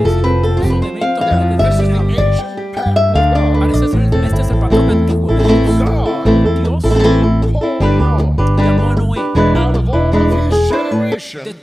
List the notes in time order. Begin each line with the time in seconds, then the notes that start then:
Already playing: A3
0.04 F1 F3 A4
0.24 C4 B4
0.43 A4
0.57 G4
0.63 F1 C4
0.70 B4
0.82 C5
1.01 C4 F5
1.21 E3 F5
1.31 F2
1.40 F3
1.59 G1 G3 E5
1.79 G4 D5
1.99 G4
2.18 G1 D5
2.39 G5
2.57 G4
2.77 G5
2.86 G2
2.96 E5
3.15 D2 D3 D4 A4 F5
3.35 D4 D5
3.54 B4
3.74 A#1 D5
3.93 A1 A2 C5
4.12 E1 C4 A4
4.30 G1 E4
4.51 A1 A4
4.70 A1 E3 A3 C4 E4 A4
4.90 E2 C4 E4 A4
5.09 muted nylon-string guitar stroke
5.29 A1 C4 E4 A4
5.39 A3 C4 E4 A4
5.43 A3 C4 E4 A4
5.48 E3 A3 C4 E4 A4
5.67 C4 E4 A4
5.86 muted nylon-string guitar stroke
6.06 C4 E4 A4
6.25 A1 E3 A3 C4 E4 A4
6.45 E2 C4 E4 A4
6.65 muted nylon-string guitar stroke
6.84 A1 C4 E4 A4
6.90 A3 C4 E4 A4
6.95 A3 C4 E4 A4
6.99 A3 C4 E4 A4
7.04 E3 A3 C4 E4 A4
7.23 C4 E4 A4
7.42 muted nylon-string guitar stroke
7.61 C4 E4 A4
7.80 G1 G3 D4 G4 B4
7.99 D2 D4 G4 B4
8.18 muted nylon-string guitar stroke
8.38 G1 D4 G4 B4
8.57 G3 D4 G4 B4
8.78 D4 G4 B4
8.97 muted nylon-string guitar stroke
9.16 D4 G4 B4
9.35 E1 E3 G#3 D4 E4 B4
9.55 B1 D4 E4 B4
9.74 muted nylon-string guitar stroke
9.93 E1 D4 E4 B4
10.12 E3 G#3 D4 E4 B4
10.31 D4 E4 B4
10.51 G#4, muted nylon-string guitar stroke
10.70 D4 E4 B4 C5
10.91 A2 B4
11.12 A4